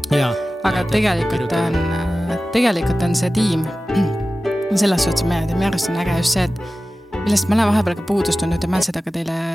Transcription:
Already playing: D4 F#4 D5
0.10 D4 F#4 A4 D5
0.65 A1 D4 F#4 A4 B4 D5
1.18 D4 F#4 A4 D5
1.49 C#4 D4 F#4 A4 D5
1.73 E2 D4 E4 G4 B4
2.04 E2
2.27 D4 E4 G4 B4 C#5
2.81 B1 D4 E4 G4 B4
3.36 D4 E4 G4 B4
3.66 D4 E4 B4
3.88 A1 D4 E4 G4 A4
4.20 A1
4.43 D4 E4 G4 A4 D5
4.74 D4 E4 A4
4.97 A1 C#4 E4 G4 A4 B4
5.51 C#4 E4 G4 A4
5.81 C#4 D4 E4 A4
6.04 B1 D4 F#4 A4 B4
6.36 B1
6.58 D4 F#4 A4 B4
7.12 F#2 D4 F#4 A4 B4
7.66 D4 F#4 A4 B4
7.97 D4 F#4 B4
8.20 E2 E4 F#4 G#4 B4
8.51 E2
8.74 G#3 E4 F#4 G#4 B4 C#5

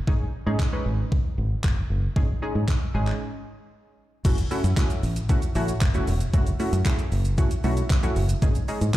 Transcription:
0.07 G#1 G#3 C#4 D#4 G#4, kick
0.46 G#2 G#3 C#4 D#4 G#4
0.59 kick, clap
0.72 G#3 C#4 D#4 B4
0.86 G#1
1.12 kick
1.38 G#1
1.64 F#1, kick, clap
1.90 F#1
2.16 G#1 G#3 C#4 D#4 G#4, kick
2.42 G#3 C#4 D#4 G#4
2.55 G#2
2.68 kick, clap
2.94 G#1 G#3 C#4 D#4 G#4
3.07 clap
4.25 F#1 A3 C#4 E4 F#4, kick, crash, shaker
4.38 closed hi-hat, shaker
4.51 A3 C#4 E4 F#4, open hi-hat, shaker
4.64 F#2, closed hi-hat, shaker
4.77 A3 C#4 E4 F#4, kick, clap, shaker
4.90 closed hi-hat, shaker
5.03 A1, open hi-hat, shaker
5.16 closed hi-hat, shaker
5.29 A3 C#4 E4 F#4, kick, shaker
5.42 closed hi-hat, shaker
5.55 A1 A3 C#4 E4 F#4, open hi-hat, shaker
5.68 closed hi-hat, shaker
5.81 F#1, kick, clap, shaker
5.94 A3 C#4 E4 F#4, closed hi-hat, shaker
6.07 E1, open hi-hat, shaker
6.21 closed hi-hat, shaker
6.33 F#1 A3 C#4 E4 F#4, kick, shaker
6.47 closed hi-hat, shaker
6.59 A3 C#4 E4 F#4, open hi-hat, shaker
6.73 F#2, closed hi-hat, shaker
6.85 A3 C#4 E4 G#4, kick, clap, shaker
6.99 closed hi-hat, shaker
7.12 F#1, open hi-hat, shaker
7.25 closed hi-hat, shaker
7.38 A3 C#4 E4 F#4, kick, shaker
7.51 closed hi-hat, shaker
7.64 B1 A3 C#4 E4 F#4, open hi-hat, shaker
7.77 closed hi-hat, shaker
7.90 A1, kick, clap, shaker
8.03 A3 C#4 E4 F#4, closed hi-hat, shaker
8.16 F#1, open hi-hat, shaker
8.29 closed hi-hat, shaker
8.42 G#1 G#3 C#4 D#4 G#4, kick, shaker
8.55 closed hi-hat, shaker
8.68 G#3 C#4 D#4 G#4, open hi-hat, shaker
8.81 G#2, closed hi-hat, shaker

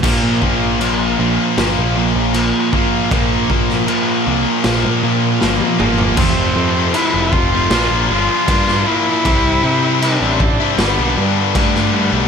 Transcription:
0.03 A#1 A#2 F3 A#3, kick, crash
0.23 A#2
0.41 A#1 A#2 F3 A#3, kick
0.80 A#2 F3 A#3, crash
1.19 A#1 A#2 F3 A#3
1.58 G1 A#2 F3 A#3, snare, crash
1.78 A#1
1.96 A#2 F3 A#3
2.15 A#1
2.34 A#2 F3 A#3, crash
2.73 A#2 F3 A#3, kick
3.11 A#2 F3 A#3, kick, crash
3.31 A#1
3.50 A#2 F3 A#3, kick
3.69 snare
3.86 A#2 F3 A#3, crash
4.25 C2 A#2 F3 A#3
4.64 A#1 A#2 F3 A#3, snare, crash
4.84 A#2
5.03 A#2 F3 A#3
5.41 G1 A#2 F3 A#3, snare
5.60 high tom
5.80 G1 A#2 F3 A#3, mid tom
5.98 floor tom
6.17 F1 F2 C3 F3 A3 C4, kick, crash
6.56 F2 C3 F3
6.74 F3 A3 C4
6.94 F2 C3 F3 A3 C4 E4, crash
7.14 F1 A3 C4
7.18 F3
7.31 F2 C3 F3 F4, muted distorted electric guitar stroke, kick
7.53 F3 A3 C4
7.71 A#1 A#2 F3 A#3, snare, crash
7.75 D4
7.90 A#1 A#3 D4
7.94 F3
8.09 G1 A#2 F3 F4
8.13 A#3 D4
8.48 G2 A#2 F3 A#3, kick, crash
8.52 D4
8.68 A#3 D4, snare
8.72 F3
8.87 A#2 F3 E4
8.91 A#3 D4
9.07 F3 A#3 D4
9.25 C2 C3 G3 C4, kick, crash
9.30 E4
9.63 C3 G3 C4
9.83 G3 C4 E4
10.02 C3 G3 C4 D4 E4, crash
10.21 A1 C4 E4
10.25 G3
10.40 C3 G3 C4, muted distorted electric guitar stroke, kick
10.60 G3 C4 E4
10.78 G1 G2 D3 G3 B3, snare, crash
10.82 B3 D4
10.99 B1 G3 B3 D4
11.16 G2 D3 G3
11.21 B3 D4
11.55 G2 D3 G3 A3, kick, crash
11.59 B3 D4
11.75 G3 B3 D4, snare
11.93 G2 D3 G3 B3
11.98 D4
12.12 B1 B3 D4
12.17 G3

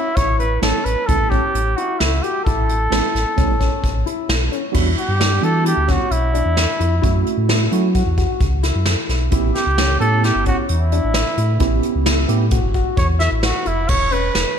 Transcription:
Already playing: E4
0.16 A1 E4 C#5, kick, closed hi-hat
0.39 B4, closed hi-hat
0.62 A1 G3 B3 C#4 E4 A4, snare, closed hi-hat
0.85 A1 B4, closed hi-hat
1.06 C#2 G3 B3 C#4 E4 A4, kick, closed hi-hat
1.20 A1
1.30 C#4 G4, kick, closed hi-hat
1.54 A1, closed hi-hat
1.77 E4 F#4, closed hi-hat
1.99 C#2 E4, snare, closed hi-hat
2.23 F#4 G4, closed hi-hat
2.45 A1 E4 A4, kick, closed hi-hat
2.69 closed hi-hat
2.90 A1 G3 B3 C#4 E4, snare, closed hi-hat
3.14 A1, snare, closed hi-hat
3.36 C#2 G3 B3 C#4 E4, kick, snare, closed hi-hat
3.49 A1
3.60 C#4, kick, snare, closed hi-hat
3.84 A1, kick, closed hi-hat
4.06 E4, closed hi-hat
4.29 B1, snare, closed hi-hat
4.52 C#4, closed hi-hat
4.72 E2 G3 B3 D4 E4 F#4, kick, crash
4.98 G4, closed hi-hat
5.08 G2
5.19 D4, snare, closed hi-hat
5.41 E3 G3 B3 D4 F#4 A4, closed hi-hat
5.65 E4 G4, closed hi-hat
5.77 D2
5.88 C#4 F#4, kick, snare, closed hi-hat
6.11 B1 E4, closed hi-hat
6.34 D4, closed hi-hat
6.45 E2
6.57 snare, closed hi-hat
6.80 F2 E4, closed hi-hat
7.02 F#2 A3 C#4 E4 F#4, kick, closed hi-hat
7.27 closed hi-hat
7.37 A2
7.49 E4, snare, closed hi-hat
7.71 F#3 A3 C#4 E4 F#4, closed hi-hat
7.95 F#4, kick, closed hi-hat
8.06 E2
8.17 F#4, kick, closed hi-hat
8.40 C#2, kick, closed hi-hat
8.63 E4, snare, closed hi-hat
8.75 F#2
8.86 snare, closed hi-hat
9.09 B1 E4, snare, closed hi-hat
9.31 A1 B3 C#4 E4 G4, kick, closed hi-hat
9.55 G4, snare, closed hi-hat
9.66 C#2
9.78 C#4, snare, closed hi-hat
10.00 A2 B3 C#4 E4 G4 A4, closed hi-hat
10.24 E4 G4, snare, closed hi-hat
10.35 G1
10.46 C#4 F#4, kick, closed hi-hat
10.69 E2 E4, closed hi-hat
10.92 D4, closed hi-hat
11.04 A1
11.14 snare, closed hi-hat
11.37 A2 E4, closed hi-hat
11.59 A1 B3 C#4 E4 G4, kick, closed hi-hat
11.83 closed hi-hat
11.95 C#2
12.06 E4, snare, closed hi-hat
12.27 A2 B3 C#4 E4 G4, closed hi-hat
12.51 F#4, kick, closed hi-hat
12.63 G1
12.74 F#4, kick, closed hi-hat
12.97 E2 C#5, kick, closed hi-hat
13.19 E4 E5, snare, closed hi-hat
13.31 A1
13.43 F#4, snare, closed hi-hat
13.65 F1 E4, closed hi-hat
13.88 E1 C#5, kick, crash
14.11 C#4 B4, closed hi-hat
14.34 E1, snare, closed hi-hat

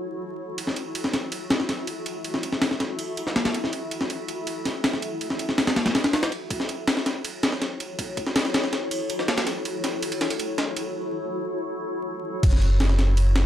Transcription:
Already playing: E4 F#4 A4 C#5
0.58 E5, ride
0.67 snare
0.76 ride
0.95 ride
1.04 snare
1.13 snare, ride
1.32 ride
1.50 snare, ride
1.60 snare
1.69 snare, ride
1.87 ride
2.06 ride
2.24 ride
2.34 snare
2.43 ride
2.52 snare
2.62 snare, ride
2.71 snare
2.80 snare, ride
2.99 ride
3.17 ride
3.27 snare
3.36 snare, ride
3.45 snare, ride
3.54 ride
3.64 snare
3.73 ride
3.91 ride
4.01 snare
4.10 ride
4.28 ride
4.47 ride
4.65 snare, ride
4.84 snare, ride
4.93 snare
5.02 ride
5.21 ride
5.30 snare
5.39 ride
5.49 snare
5.58 snare, ride
5.67 snare, ride
5.76 snare, ride
5.86 snare, ride
5.95 snare, ride
6.04 snare, ride
6.13 snare, ride
6.23 snare, ride
6.32 ride
6.50 E4 F#4 A4 C#5, kick, ride
6.60 snare
6.69 ride
6.88 snare, ride
6.97 snare
7.06 snare, ride
7.25 ride
7.43 snare, ride
7.52 snare
7.62 snare, ride
7.80 ride
7.99 kick, ride
8.17 kick, ride
8.27 snare
8.36 snare, ride
8.45 snare
8.54 snare, ride
8.64 snare
8.73 snare, ride
8.91 ride
9.10 ride
9.19 snare
9.28 snare, ride
9.38 snare, ride
9.47 snare, ride
9.65 ride
9.84 snare, ride
10.02 ride
10.12 ride
10.21 snare, ride
10.30 ride
10.40 ride
10.58 snare, ride
10.77 ride
12.43 F#1 E4 F#4 A4 C#5, kick, crash, ride
12.53 snare
12.62 ride
12.80 snare, ride
12.90 snare
12.99 snare, ride
13.17 ride
13.36 snare, ride

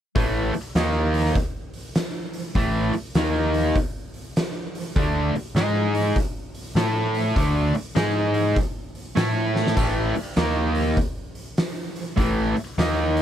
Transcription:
0.15 A1 A2 E3 A3, kick, open hi-hat
0.54 muted picked electric bass stroke, muted distorted electric guitar stroke, open hi-hat
0.75 D#2 D#3 A#3 D#4, snare, open hi-hat
1.14 open hi-hat
1.25 snare
1.35 kick, open hi-hat
1.74 open hi-hat
1.95 snare, open hi-hat
2.33 open hi-hat
2.55 A1 A2 E3 A3, kick, open hi-hat
2.93 muted picked electric bass stroke, muted distorted electric guitar stroke, open hi-hat
3.15 D#2 D#3 A#3 D#4, snare, open hi-hat
3.54 open hi-hat
3.75 kick, open hi-hat
4.14 open hi-hat
4.36 snare, open hi-hat
4.75 open hi-hat
4.96 D2 D3 A3 D4, kick, open hi-hat
5.33 muted picked electric bass stroke, muted distorted electric guitar stroke, open hi-hat
5.55 G#2 G#3 D#4 G#4, snare, open hi-hat
5.95 open hi-hat
6.16 kick, open hi-hat
6.55 open hi-hat
6.75 A2 A3 E4 A4, snare, open hi-hat
7.15 open hi-hat
7.36 D2 D3 A3 D4, kick, open hi-hat
7.74 muted picked electric bass stroke, muted distorted electric guitar stroke, open hi-hat
7.95 G#2 G#3 D#4 G#4, snare, open hi-hat
8.34 open hi-hat
8.56 kick, open hi-hat
8.95 open hi-hat
9.16 A2 A3 E4 A4, snare, open hi-hat
9.56 snare
9.67 snare
9.77 A1 A2 E3 A3, kick, open hi-hat, splash
10.15 muted distorted electric guitar stroke, muted picked electric bass stroke, open hi-hat
10.36 D#2 D#3 A#3 D#4, snare, open hi-hat
10.75 open hi-hat
10.97 kick, open hi-hat
11.35 open hi-hat
11.57 snare, open hi-hat
11.96 open hi-hat
12.17 A1 A2 E3 A3, kick, open hi-hat
12.56 muted picked electric bass stroke, muted distorted electric guitar stroke, open hi-hat
12.78 D#2 D#3 A#3 D#4, snare, open hi-hat
13.17 open hi-hat

